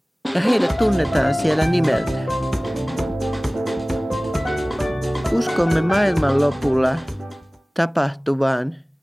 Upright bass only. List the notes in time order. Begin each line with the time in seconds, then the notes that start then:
0.69 C2
1.04 G2
1.26 A1
1.61 C3
1.95 C3
2.29 C2
2.53 A1
2.85 E2
3.09 G1
3.44 A2
3.76 A2
4.11 A1
4.35 D2
4.67 A1
4.89 C2
5.25 D3
5.59 D3
5.93 D2
6.17 G1
6.51 D2
6.73 E1
7.08 G2
7.41 G2
7.74 G1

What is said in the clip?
ja heidät tunnetaan siellä nimeltä. Uskomme maailman lopulla tapahtuvaan